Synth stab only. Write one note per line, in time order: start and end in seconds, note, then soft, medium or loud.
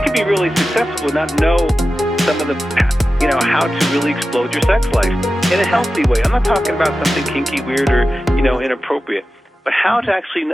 0.17 0.22 D#4 medium
0.17 0.22 A#4 medium
0.17 0.22 D#5 medium
1.79 1.84 F3 medium
1.79 1.84 C4 medium
1.79 1.84 F4 medium
3.41 3.46 A#3 medium
3.41 3.46 F4 medium
3.41 3.46 A#4 medium
5.03 5.08 F#3 medium
5.03 5.08 C#4 medium
5.03 5.08 F#4 medium
6.65 6.70 D#4 medium
6.65 6.70 A#4 medium
6.65 6.70 D#5 medium
7.87 7.99 F3 medium
7.87 7.99 C4 medium
7.87 7.99 F4 medium
8.27 8.43 F3 medium
8.27 8.43 C4 medium
8.27 8.43 F4 loud